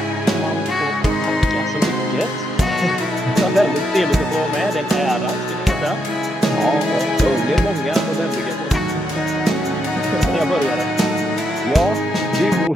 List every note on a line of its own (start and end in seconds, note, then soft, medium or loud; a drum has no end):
0.00 1.00 G#2 medium
0.00 1.04 G#2 medium
0.00 1.04 C#3 medium
0.00 0.23 G#3 medium
0.00 0.25 G#3 soft
0.00 2.57 G#3 medium
0.00 0.24 C#4 medium
0.00 0.26 C#4 soft
0.00 0.23 E4 medium
0.00 0.27 E4 medium
0.00 1.04 E4 medium
0.00 0.12 E4 medium
0.00 0.24 G#4 medium
0.00 0.27 G#4 medium
0.00 1.02 G#4 medium
0.00 1.01 G#5 loud
0.10 0.21 D#4 medium
0.19 0.28 E4 medium
0.26 1.03 G#3 medium
0.26 1.00 G#3 medium
0.26 1.00 C#4 medium
0.26 1.04 C#4 medium
0.26 1.00 E4 medium
0.26 1.04 E4 medium
0.26 1.01 F#4 medium
0.26 1.04 G#4 medium
0.26 snare loud
0.26 ride medium
0.66 1.03 F#4 loud
0.66 ride medium
1.03 1.43 G#2 medium
1.03 2.55 G#2 medium
1.03 2.58 C3 medium
1.03 1.43 D#3 medium
1.03 2.55 D#3 medium
1.03 1.43 G#3 medium
1.03 1.78 G#3 medium
1.03 1.78 C4 medium
1.03 1.42 C4 medium
1.03 1.78 D#4 medium
1.03 1.41 D#4 medium
1.03 2.58 D#4 medium
1.03 2.17 D#4 loud
1.03 1.78 G#4 medium
1.03 1.40 G#4 medium
1.03 2.56 C5 medium
1.03 2.56 C6 medium
1.03 kick medium
1.03 ride medium
1.24 ride soft
1.41 1.80 G#3 soft
1.41 1.81 D#4 medium
1.41 1.81 G#4 medium
1.41 kick medium
1.41 ride medium
1.81 2.20 G#3 medium
1.81 2.55 G#3 medium
1.81 2.55 C4 medium
1.81 2.21 C4 medium
1.81 2.55 D#4 medium
1.81 2.20 D#4 medium
1.81 2.56 F#4 medium
1.81 2.19 G#4 medium
1.81 snare loud
1.81 ride medium
2.20 2.60 G#3 medium
2.20 2.60 C4 medium
2.20 2.60 D#4 medium
2.20 2.59 G#4 medium
2.20 ride medium
2.58 5.63 B2 medium
2.58 2.98 B2 medium
2.58 5.63 B2 medium
2.58 2.98 D#3 medium
2.58 5.63 F#3 medium
2.58 3.33 F#3 medium
2.58 2.98 F#3 medium
2.58 3.33 B3 medium
2.58 2.98 B3 medium
2.58 2.99 D#4 medium
2.58 2.66 F4 medium
2.58 3.02 F#4 loud
2.58 5.63 A4 medium
2.58 2.96 B4 medium
2.58 8.67 D#5 medium
2.58 3.33 D#5 medium
2.58 5.62 A5 loud
2.58 kick loud
2.58 ride medium
2.58 shaker medium
2.67 3.35 F#4 medium
2.78 shaker medium
2.97 3.34 F#3 medium
2.97 3.35 B3 soft
2.97 3.40 E4 loud
2.97 3.36 B4 medium
2.97 ride medium
3.17 shaker medium
3.35 4.51 F#3 medium
3.35 4.10 F#3 medium
3.35 4.10 B3 medium
3.35 4.52 B3 medium
3.35 3.80 D#4 loud
3.35 4.10 F#4 medium
3.35 4.50 B4 medium
3.35 4.10 D#5 medium
3.35 snare loud
3.35 ride medium
3.35 shaker medium
3.56 shaker medium
3.76 4.17 E4 loud
3.76 ride medium
3.95 ride soft
3.95 shaker medium
4.12 4.86 F#3 medium
4.12 4.86 B3 medium
4.12 4.86 D#4 medium
4.12 4.53 D#4 medium
4.12 4.86 F#4 medium
4.12 kick medium
4.12 ride medium
4.12 shaker medium
4.32 ride soft
4.32 shaker soft
4.51 4.88 F#3 soft
4.51 4.89 B3 soft
4.51 4.90 D#4 medium
4.51 4.90 B4 medium
4.51 ride medium
4.71 shaker soft
4.89 5.28 F#3 medium
4.89 5.63 F#3 medium
4.89 5.63 B3 medium
4.89 5.29 B3 medium
4.89 5.63 D#4 medium
4.89 5.27 D#4 medium
4.89 5.63 F#4 loud
4.89 5.26 B4 medium
4.89 snare loud
4.89 ride medium
4.89 shaker medium
5.09 shaker medium
5.27 5.66 F#3 soft
5.27 5.67 B3 medium
5.27 5.66 D#4 medium
5.27 5.66 B4 medium
5.27 ride medium
5.27 shaker soft
5.48 shaker medium
5.65 8.67 C#3 medium
5.65 6.04 C#3 medium
5.65 8.68 C#3 medium
5.65 8.67 E3 medium
5.65 6.05 E3 medium
5.65 6.05 G#3 medium
5.65 6.39 G#3 medium
5.65 6.05 C#4 medium
5.65 6.40 C#4 medium
5.65 6.05 D#4 medium
5.65 6.40 E4 medium
5.65 5.85 F#4 loud
5.65 8.67 G#4 loud
5.65 6.03 G#4 medium
5.65 6.40 D#5 medium
5.65 8.67 G#5 loud
5.65 kick loud
5.65 ride medium
5.65 shaker medium
5.85 shaker medium
6.04 6.42 G#3 soft
6.04 6.42 E4 loud
6.04 6.43 G#4 medium
6.04 ride medium
6.24 shaker medium
6.42 7.16 E3 medium
6.42 7.58 G#3 medium
6.42 7.16 G#3 medium
6.42 7.16 C#4 medium
6.42 7.58 C#4 medium
6.42 7.56 G#4 medium
6.42 7.16 D#5 medium
6.42 snare loud
6.42 ride medium
6.42 shaker medium
6.46 6.80 D#4 loud
6.61 shaker medium
6.81 7.25 E4 loud
6.81 ride medium
6.99 ride soft
6.99 shaker medium
7.18 7.93 E3 medium
7.18 7.92 G#3 medium
7.18 7.92 C#4 medium
7.18 7.93 D#4 medium
7.18 kick medium
7.18 ride medium
7.18 shaker medium
7.24 7.60 D#4 medium
7.37 shaker medium
7.57 7.93 G#3 medium
7.57 7.94 C#4 medium
7.57 7.95 D#4 medium
7.57 7.95 G#4 medium
7.57 kick loud
7.57 ride medium
7.75 shaker soft
7.94 8.33 G#3 medium
7.94 8.68 G#3 loud
7.94 8.33 C#4 medium
7.94 8.68 C#4 medium
7.94 8.33 D#4 medium
7.94 8.68 D#4 medium
7.94 8.68 E4 loud
7.94 8.31 G#4 medium
7.94 snare loud
7.94 ride medium
7.94 shaker medium
8.13 shaker soft
8.31 8.72 C#4 medium
8.31 8.71 D#4 medium
8.31 8.71 G#4 medium
8.31 ride medium
8.31 shaker soft
8.35 8.71 G#3 medium
8.51 shaker soft
8.70 11.71 D#2 medium
8.70 11.72 A2 medium
8.70 9.09 D#3 medium
8.70 11.72 F#3 medium
8.70 9.43 F#3 medium
8.70 9.09 F#3 medium
8.70 9.43 A3 medium
8.70 9.43 D#4 medium
8.70 9.09 D#4 loud
8.70 9.43 F#4 medium
8.70 11.72 F#4 medium
8.70 9.09 F#4 medium
8.70 9.07 A4 medium
8.70 11.72 D#5 medium
8.70 11.72 F#5 loud
8.70 kick loud
8.70 ride medium
8.70 shaker medium
8.74 8.90 F#4 loud
8.89 shaker medium
9.08 9.46 D#4 soft
9.08 9.51 D#4 loud
9.08 9.47 F#4 medium
9.08 9.47 A4 medium
9.08 ride medium
9.27 shaker medium
9.46 10.60 F#3 medium
9.46 10.19 F#3 medium
9.46 10.19 A3 medium
9.46 9.88 C#4 loud
9.46 10.62 D#4 medium
9.46 10.19 D#4 medium
9.46 10.19 F#4 medium
9.46 10.60 F#4 medium
9.46 10.59 A4 medium
9.46 snare loud
9.46 ride medium
9.46 shaker medium
9.65 shaker medium
9.84 10.25 D#4 loud
9.84 ride medium
10.03 ride soft
10.03 shaker medium
10.22 10.95 F#3 medium
10.22 10.95 A3 medium
10.22 10.64 C#4 loud
10.22 10.95 D#4 medium
10.22 10.29 F4 medium
10.22 kick medium
10.22 ride medium
10.22 shaker medium
10.30 10.99 F#4 medium
10.41 shaker medium
10.60 11.40 D#4 loud
10.60 10.97 D#4 medium
10.60 10.98 F#4 medium
10.60 10.99 A4 medium
10.60 ride medium
10.80 shaker soft
10.97 11.37 F#3 medium
10.97 11.72 F#3 medium
10.97 11.72 A3 medium
10.97 11.37 D#4 medium
10.97 11.37 F#4 medium
10.97 11.35 A4 medium
10.97 11.72 A4 loud
10.97 11.72 D#5 medium
10.97 snare loud
10.97 ride medium
10.97 shaker medium
11.17 shaker medium
11.36 11.78 E4 loud
11.36 11.75 F#4 medium
11.36 11.75 A4 medium
11.36 ride medium
11.36 shaker soft
11.56 shaker soft
11.74 12.13 G#2 medium
11.74 12.67 G#2 medium
11.74 12.67 C3 medium
11.74 12.13 D#3 medium
11.74 12.67 D#3 medium
11.74 12.67 G#3 medium
11.74 12.48 G#3 medium
11.74 12.14 G#3 medium
11.74 12.48 C4 medium
11.74 12.13 C4 medium
11.74 12.67 D#4 medium
11.74 12.13 D#4 medium
11.74 12.48 D#4 medium
11.74 12.67 D#4 loud
11.74 12.67 G#4 loud
11.74 12.48 G#4 medium
11.74 12.11 G#4 medium
11.74 12.67 G#5 loud
11.74 kick loud
11.74 snare medium
11.74 shaker medium
11.95 shaker medium
12.13 12.49 G#3 soft
12.13 12.51 C4 medium
12.13 12.52 D#4 medium
12.13 12.51 G#4 medium
12.13 snare medium
12.33 snare medium
12.33 shaker medium
12.50 12.67 G#3 medium
12.50 12.67 C4 medium
12.50 12.67 D#4 medium
12.50 12.67 F#4 medium
12.50 12.67 G#4 medium
12.50 high tom medium
12.50 shaker medium